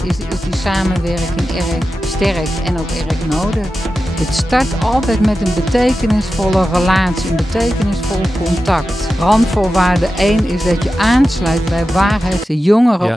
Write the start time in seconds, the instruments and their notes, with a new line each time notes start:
Already playing: ambient pad E3 E4 B4 E5, sub drop
0.10 acid bass D3, analog synth lead E3, kick, closed hi-hat
0.21 analog synth bass E1, acid bass E3, analog synth lead E4, closed hi-hat
0.32 analog synth bass E1, acid bass F#3, open hi-hat, high bongo
0.42 analog synth bass E1, acid bass D3, closed hi-hat
0.53 acid bass E3, kick, snare, closed hi-hat
0.64 analog synth bass E2, acid bass F#3, closed hi-hat
0.74 analog synth bass A1, acid bass D3, open hi-hat
0.85 analog synth bass A1, acid bass E3, closed hi-hat, high bongo
0.96 acid bass F#3, analog synth lead G4, kick, closed hi-hat
1.07 analog synth bass F#1, acid bass D3, analog synth lead B3, closed hi-hat
1.17 analog synth bass F#1, acid bass E3, analog synth lead B3, open hi-hat
1.28 analog synth bass F#1, acid bass F#3, closed hi-hat
1.39 acid bass D3, analog synth lead B3, kick, snare, closed hi-hat
1.49 analog synth bass B1, acid bass E3, analog synth lead B3, closed hi-hat, high bongo
1.60 analog synth bass B1, acid bass F#3, analog synth lead E4, open hi-hat
1.71 analog synth bass B1, acid bass D3, analog synth lead B3, closed hi-hat
1.82 acid bass E3, analog synth lead B3, kick, snare, closed hi-hat
1.92 analog synth bass E1, acid bass F#3, analog synth lead G4, closed hi-hat
2.03 analog synth bass E1, acid bass D3, open hi-hat, high bongo
2.14 analog synth bass E1, acid bass E3, closed hi-hat
2.24 acid bass F#3, kick, snare, closed hi-hat
2.35 analog synth bass E1, acid bass D3, closed hi-hat
2.46 analog synth bass E1, acid bass E3, open hi-hat
2.57 analog synth bass E1, acid bass F#3, closed hi-hat
2.67 acid bass D3, ambient pad G3, analog synth lead A4, kick, closed hi-hat, high bongo
2.78 analog synth bass E1, acid bass E3, analog synth lead B3, closed hi-hat
2.89 analog synth bass E1, acid bass F#3, analog synth lead B3, open hi-hat
2.99 analog synth bass E1, acid bass D3, closed hi-hat
3.10 acid bass E3, analog synth lead B3, kick, snare, closed hi-hat
3.21 analog synth bass E1, acid bass F#3, analog synth lead B3, closed hi-hat, high bongo
3.32 analog synth bass E1, acid bass D3, analog synth lead F#4, open hi-hat
3.42 analog synth bass E1, acid bass E3, analog synth lead B3, closed hi-hat
3.53 acid bass F#3, analog synth lead B3, kick, closed hi-hat
3.64 analog synth bass E1, acid bass D3, analog synth lead A4, closed hi-hat
3.74 analog synth bass E1, acid bass E3, open hi-hat
3.85 analog synth bass E1, acid bass F#3, high bongo
3.96 acid bass D3, kick, snare, closed hi-hat
4.07 analog synth bass E2, acid bass E3, closed hi-hat
4.17 analog synth bass A1, acid bass F#3, open hi-hat
4.28 analog synth bass A1, acid bass D3, closed hi-hat
4.39 acid bass E3, analog synth lead B4, kick, closed hi-hat, high bongo
4.49 analog synth bass F#1, acid bass F#3, analog synth lead E4, closed hi-hat
4.60 analog synth bass F#1, acid bass D3, analog synth lead E4, open hi-hat
4.71 analog synth bass F#1, acid bass E3, closed hi-hat
4.82 acid bass F#3, analog synth lead E4, kick, snare, closed hi-hat
4.92 analog synth bass B1, acid bass D3, analog synth lead E4, closed hi-hat
5.03 analog synth bass B1, acid bass E3, analog synth lead E4, open hi-hat, high bongo
5.14 analog synth bass B1, acid bass F#3, analog synth lead E4, closed hi-hat
5.24 acid bass D3, analog synth lead E4, kick, snare, closed hi-hat
5.35 analog synth bass E1, acid bass E3, analog synth lead E4, closed hi-hat
5.46 analog synth bass E1, acid bass F#4, open hi-hat
5.57 analog synth bass E1, acid bass D3, closed hi-hat, high bongo
5.67 acid bass F#3, kick, snare, closed hi-hat
5.78 analog synth bass E1, acid bass F#4, closed hi-hat
5.89 analog synth bass E1, acid bass E3, open hi-hat
5.99 analog synth bass E1, acid bass F#3, closed hi-hat
6.10 acid bass E3, analog synth lead E4, ambient pad E4, kick, closed hi-hat
6.21 analog synth bass E1, analog synth lead E3, acid bass F#3, closed hi-hat
6.32 analog synth bass E1, analog synth lead E3, acid bass G3, open hi-hat
6.42 analog synth bass E1, acid bass E3, closed hi-hat
6.53 analog synth lead E3, acid bass F#3, kick, snare, closed hi-hat, high bongo
6.64 analog synth bass E1, analog synth lead E3, acid bass G3, closed hi-hat
6.74 analog synth bass E1, acid bass E3, analog synth lead B3, open hi-hat
6.85 analog synth bass E1, analog synth lead E3, acid bass F#3, closed hi-hat
6.96 analog synth lead E3, acid bass G3, kick, closed hi-hat
7.07 analog synth bass E1, acid bass E3, analog synth lead E4, closed hi-hat
7.17 analog synth bass E1, acid bass F#3, open hi-hat, high bongo
7.28 analog synth bass E1, acid bass G3, closed hi-hat
7.39 acid bass E3, kick, snare, closed hi-hat
7.49 analog synth bass E2, acid bass F#3, closed hi-hat
7.60 analog synth bass A1, acid bass G3, open hi-hat
7.71 analog synth bass A1, acid bass E3, closed hi-hat, high bongo
7.82 acid bass F#3, analog synth lead G4, kick, closed hi-hat
7.92 analog synth bass F#1, acid bass G3, analog synth lead B3, closed hi-hat
8.03 analog synth bass F#1, acid bass E3, analog synth lead B3, open hi-hat
8.14 analog synth bass F#1, acid bass F#3, closed hi-hat
8.24 acid bass G3, analog synth lead B3, kick, snare, closed hi-hat
8.35 analog synth bass B1, acid bass E3, analog synth lead B3, closed hi-hat, high bongo
8.46 analog synth bass B1, acid bass F#3, analog synth lead E4, open hi-hat
8.57 analog synth bass B1, acid bass G3, analog synth lead B3, closed hi-hat
8.67 acid bass E3, analog synth lead B3, kick, snare, closed hi-hat
8.78 analog synth bass E1, acid bass F#3, analog synth lead G4, closed hi-hat
8.89 analog synth bass E1, acid bass G3, open hi-hat, high bongo
8.99 analog synth bass E1, acid bass E3, closed hi-hat
9.10 acid bass F#3, kick, snare, closed hi-hat
9.21 analog synth bass E1, acid bass G3, closed hi-hat
9.32 analog synth bass E1, acid bass E3, open hi-hat
9.42 analog synth bass E1, acid bass F#3, closed hi-hat
9.53 acid bass G3, ambient pad A4, analog synth lead B4, kick, closed hi-hat, high bongo
9.64 analog synth bass E1, acid bass E3, analog synth lead E4, closed hi-hat
9.74 analog synth bass E1, acid bass F#3, analog synth lead E4, open hi-hat
9.85 analog synth bass E1, acid bass G3, closed hi-hat
9.96 acid bass E3, analog synth lead E4, kick, snare, closed hi-hat
10.07 analog synth bass E1, acid bass F#3, analog synth lead E4, closed hi-hat, high bongo
10.17 analog synth bass E1, acid bass G3, analog synth lead G4, open hi-hat
10.28 analog synth bass E1, acid bass E3, analog synth lead E4, closed hi-hat
10.39 acid bass F#3, analog synth lead E4, kick, closed hi-hat
10.49 analog synth bass E1, acid bass G3, analog synth lead B4, closed hi-hat
10.60 analog synth bass E1, acid bass E3, open hi-hat
10.71 analog synth bass E1, acid bass F#3, closed hi-hat, high bongo
10.82 acid bass G3, kick, snare, closed hi-hat
10.92 analog synth bass E2, acid bass E3, closed hi-hat
11.03 analog synth bass A1, acid bass F#3, open hi-hat
11.14 analog synth bass A1, acid bass G3, closed hi-hat
11.24 acid bass E3, analog synth lead A4, kick, closed hi-hat, high bongo
11.35 analog synth bass F#1, acid bass F#3, analog synth lead B3, closed hi-hat
11.46 analog synth bass F#1, acid bass G3, analog synth lead B3, open hi-hat
11.57 analog synth bass F#1, acid bass E3, closed hi-hat
11.67 acid bass F#3, analog synth lead B3, kick, snare, closed hi-hat
11.78 analog synth bass B1, acid bass G3, analog synth lead B3, closed hi-hat
11.89 analog synth bass B1, acid bass E3, analog synth lead F#4, open hi-hat, high bongo
11.99 analog synth bass B1, acid bass F#3, analog synth lead B3, closed hi-hat
12.10 acid bass G3, analog synth lead B3, kick, snare, closed hi-hat, reverse cymbal
12.21 analog synth bass F#1, acid bass E3, analog synth lead E4, closed hi-hat
12.32 analog synth bass F#1, acid bass E4, open hi-hat, zap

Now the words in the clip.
Is, is die samenwerking erg sterk en ook erg nodig. Het start altijd met een betekenisvolle relatie, een betekenisvol contact. Randvoorwaarde 1 is dat je aansluit bij waar heeft de jongere Ja.